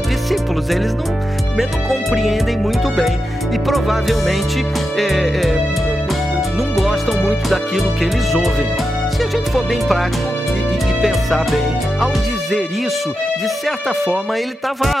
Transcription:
Already playing: A#2 D4 F4 A#4 C5 D5
0.04 A#1 D4 F4 A#4 C5, kick, closed hi-hat
0.37 A#1 D4 F4 A#4 C5, closed hi-hat
0.71 A#1 D4 F4 A#4 C5, closed hi-hat
1.05 G1 G2 D4 G4 A4 D5, closed hi-hat
1.39 D5, kick, closed hi-hat, swell
1.73 D4 G4 A4 D5 E5, kick, closed hi-hat
2.06 G1 D4 G4 A4 E5, closed hi-hat
2.39 G1 D4 G4 A4 D5, kick, closed hi-hat
2.73 A1 A2 E4 F#4 A4 C#5 F#5, kick, closed hi-hat
3.07 A1 E4 F#4 A4 C#5, kick, closed hi-hat
3.41 A1 E4 F#4 A4 C#5, closed hi-hat
3.75 C#2 E4 F#4 A4 C#5 D5, closed hi-hat
4.08 D2 D3 D4 E4 A4 D5, kick, closed hi-hat, crash, tambourine
4.42 D2 D4 E4 A4 D5, closed hi-hat
4.75 D4 E4 A4 C#5 D5, snare, clap, closed hi-hat, tambourine
5.09 D2 D4 E4 A4 D5, closed hi-hat, tambourine
5.43 D2 D4 E4 A4 C#5 E5, kick, closed hi-hat, tambourine
5.76 D2 D4 E4 A4 D5, kick, closed hi-hat, tambourine
6.10 D2 D4 E4 A4 D5 F#5, snare, clap, closed hi-hat, tambourine
6.43 G1 D4 E4 A4 D5, closed hi-hat, tambourine
6.77 A1 A2 D4 E4 A4 D5, kick, closed hi-hat, tambourine
7.11 A1 D4 E4 A4 D5, closed hi-hat, tambourine
7.44 D4 E4 A4 B4 D5, snare, clap, closed hi-hat, tambourine
7.78 A1 D4 E4 A4 E5, closed hi-hat, tambourine
8.11 A1 D4 E4 A4 D5 E5, kick, closed hi-hat
8.45 A1 D4 E4 A4 C#5, kick, closed hi-hat, tambourine
8.78 A1 D4 E4 A4 D5 F#5, snare, clap, closed hi-hat, tambourine
9.12 G1 D4 E4 A4 D5, kick, closed hi-hat, tambourine
9.46 A#1 A#2 D3 A#3 C4 D4 F4 A#4 C5, kick, closed hi-hat, tambourine
9.80 A#1 A#3 C4 D4 F4 A#4 C5, closed hi-hat
10.12 A#2 D3 A#3 C4 D4 F4 A#4 C5 D5, snare, clap, closed hi-hat, tambourine
10.46 A#1 A#3 C4 D4 F4 A#4 C5, closed hi-hat, tambourine
10.79 A#1 A#3 C4 D4 F4 A#4 C5 E5, kick, closed hi-hat, tambourine
11.13 A#1 A#3 C4 D4 F4 A#4 D5, kick, closed hi-hat, tambourine
11.47 A#1 A#2 D3 A#3 C4 D4 F4 A#4 C5 F#5, snare, clap, closed hi-hat, tambourine
11.80 G1 D4 G4 A4 D5, closed hi-hat, tambourine
12.15 kick, snare
12.84 D5
13.19 E5
13.51 D5
14.83 D2 D3 A3 D4 E4 A4 D5 F#5, kick, open hi-hat, crash, tambourine, downlifter

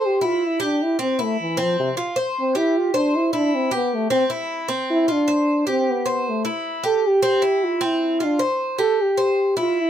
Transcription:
Already playing: C5
0.06 G4
0.21 E4 F4
0.45 E4
0.60 D4 G4
0.83 E4
0.99 C4
1.19 A3 E4
1.41 E3
1.57 C4
1.62 F3
1.79 C3
1.97 F4
2.16 C5
2.39 C4
2.55 E4 G4
2.78 F4
2.94 D4 C5
3.16 E4
3.33 D4 E4
3.55 C4
3.71 B3 G4
3.94 A3
4.10 C4
4.30 E4
4.68 C4
4.90 E4
5.08 D4 F4
5.28 C5
5.67 C4 G4
5.90 B3
6.06 C5
6.29 A3
6.45 E4
6.84 G4 A4
7.07 G4
7.22 C4
7.42 E4
7.64 F4
7.81 C4
7.85 E4
8.20 D4 F4
8.39 C5
8.79 G4 A4
9.02 G4
9.17 C5
9.57 E4 F4
9.80 E4

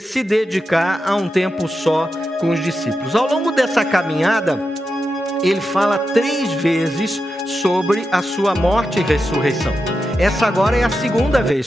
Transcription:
0.13 C#4 G#4 D#5 G#5, cabasa
0.29 cabasa
0.55 cabasa
0.66 cabasa
0.81 cabasa
1.07 cabasa
1.18 cabasa
1.34 cabasa
1.60 cabasa
1.71 cabasa
1.86 cabasa
2.12 cabasa
2.24 cabasa
2.39 cabasa
2.65 cabasa
2.76 cabasa
2.91 cabasa
3.18 cabasa
3.29 cabasa
3.44 cabasa
3.70 cabasa
3.81 cabasa
3.97 cabasa
4.23 cabasa
4.34 C#5, cabasa
4.50 cabasa
4.76 cabasa
4.87 cabasa
5.03 cabasa
5.28 cabasa
5.40 cabasa
5.55 cabasa
5.81 cabasa
5.92 cabasa
6.07 cabasa
6.34 cabasa
6.45 cabasa
6.60 cabasa
6.86 cabasa
6.97 cabasa
7.13 cabasa
7.39 cabasa
7.50 cabasa
7.66 cabasa
7.92 cabasa
8.03 cabasa
8.18 cabasa
8.45 cabasa
8.53 C3 D#3 G#3 F#4 C5 E5 A5, kick, cabasa
8.71 cabasa
8.97 F#3, cabasa
9.08 A3, kick, cabasa
9.24 cabasa
9.33 F#4 G#4 A4 C5 E5
9.50 cabasa
9.60 D#4, kick, snare, cabasa
9.76 cabasa
9.85 G#3 F#4 C5
9.89 E6
10.02 cabasa
10.13 kick, cabasa
10.28 F#3, cabasa
10.39 A3
10.55 cabasa
10.64 A3 F#4 G#4 C5 E6, kick, cabasa
10.81 cabasa
10.92 D#4
11.08 cabasa
11.18 G#3, kick, cabasa
11.34 cabasa
11.44 F#4 A4 C5 E5

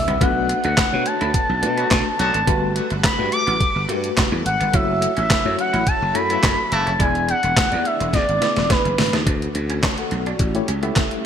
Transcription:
Already playing: E3 B3 D4 G#4 E5
0.08 C2 B3, closed hi-hat, floor tom
0.20 B1 A3 B3 D4 F#4 B4 F#5, kick, closed hi-hat
0.49 muted clean electric guitar stroke, closed hi-hat
0.64 D2 D4 F#5, closed hi-hat
0.77 E4, kick, snare, clap, closed hi-hat
0.92 B2 A3 D4 F#4 C#5
1.06 A5, muted clean electric guitar stroke, closed hi-hat
1.21 D2 E4, closed hi-hat
1.34 muted clean electric guitar stroke, kick, closed hi-hat
1.49 B1
1.62 B2 A3 D4 F#4 B4, closed hi-hat
1.78 D3 F#3 B3 F#4, closed hi-hat
1.91 B2 A3, kick, snare, clap, closed hi-hat
2.19 B1 D3 F#3 B3 F#4 A5, muted clean electric guitar stroke, closed hi-hat
2.34 G#1 D4, closed hi-hat
2.47 G1 G3 A3 B3 F#4 G4 A4 B4 F#5, kick, closed hi-hat
2.76 muted clean electric guitar stroke, closed hi-hat
2.90 G1 A3, closed hi-hat
3.04 B3 B5, kick, snare, clap, closed hi-hat
3.18 G2 A3 F#4 G4 B4
3.32 D6, muted clean electric guitar stroke, closed hi-hat
3.47 A1 B3, closed hi-hat
3.61 kick, closed hi-hat
3.76 G1
3.89 G2 A3 F#4 G4 A#4, closed hi-hat
3.96 B4
4.04 closed hi-hat
4.17 B3, kick, snare, clap, closed hi-hat
4.32 E2, muted clean electric guitar stroke
4.46 G#1 F#5, closed hi-hat
4.60 G1 B3, closed hi-hat
4.74 F#1 F#3 A3 C#4 E4 F#4 C#5 E5, kick, closed hi-hat
5.02 muted clean electric guitar stroke, closed hi-hat
5.17 A1 C#4 E5, closed hi-hat
5.30 E4, kick, snare, clap, closed hi-hat
5.45 F#2 A3 E4 F#4 C#5
5.59 F#5, muted clean electric guitar stroke, closed hi-hat
5.73 A1 E4, closed hi-hat
5.87 A5, muted clean electric guitar stroke, kick, closed hi-hat
6.02 F#1
6.15 F#2 A3 C#4 E4 F#4 A4 B5, closed hi-hat
6.30 C#3 E3 A3 B3 E4, closed hi-hat
6.43 F#2 A3, kick, snare, clap, closed hi-hat
6.71 F#1 C#3 E3 A3 E4 A5, muted clean electric guitar stroke, closed hi-hat
6.87 F1 C#4, closed hi-hat
6.99 E1 E3 B3 D4 E4 G#4 D5 G#5, kick, closed hi-hat
7.15 closed hi-hat
7.28 F#5, muted clean electric guitar stroke, closed hi-hat
7.43 E1 B3, closed hi-hat
7.57 G#3, kick, snare, clap, closed hi-hat
7.71 E2 B3 E4 G#4 D5, closed hi-hat
7.85 E5, muted clean electric guitar stroke, closed hi-hat
8.00 E1 G#3, closed hi-hat
8.13 E2 D5, kick, snare, closed hi-hat
8.29 G#1, closed hi-hat
8.41 B3 E4 G#4 D5, snare, closed hi-hat
8.56 E1, snare, closed hi-hat
8.70 B3 B4, kick, snare, closed hi-hat
8.85 F#1, muted clean electric guitar stroke, closed hi-hat
8.98 G#1, snare, open hi-hat
9.13 D#2 D4, snare, closed hi-hat
9.26 D2 D3 A3 C#4 D4 F#4, kick, closed hi-hat
9.42 closed hi-hat
9.55 D2, muted clean electric guitar stroke, closed hi-hat
9.70 C#4, closed hi-hat
9.83 D4 C#5 A5, kick, snare, clap, closed hi-hat
9.98 A4 F#5, closed hi-hat
10.11 B1, muted clean electric guitar stroke, closed hi-hat
10.26 D4 F#4 D5, closed hi-hat
10.39 A1 G3, muted clean electric guitar stroke, kick, closed hi-hat
10.55 A3 E4 G4 C#5, closed hi-hat
10.68 C#2 C#4, closed hi-hat
10.83 A3 B3 E4 G4 E5, closed hi-hat
10.96 A3, kick, snare, clap, closed hi-hat
11.11 closed hi-hat

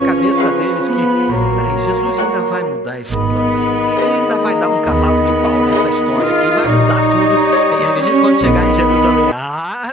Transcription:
Already playing: G#1 F3 C#4 F4 G#4 B4 C#5 C#6
0.39 G#4 B4 F5
0.86 B3 B5
1.30 A#1 F#3 A#3 F#4 A#4 C#5 A#5
2.19 F#4 C#5 F#5
3.10 G#1 D#3 B3 G#4 D#5 B5
3.98 G#4 B4 D#5
4.44 A#3 A#5
4.88 D#2 B3 B5
5.75 G#4 B4 D#5
6.22 F4 F6
6.66 A#1 G3 D#4 G4 C#5 D#6
7.55 G4 C#5
8.00 C#4 C#6
8.43 B1 D#3 B3 G#4 D#5 B5

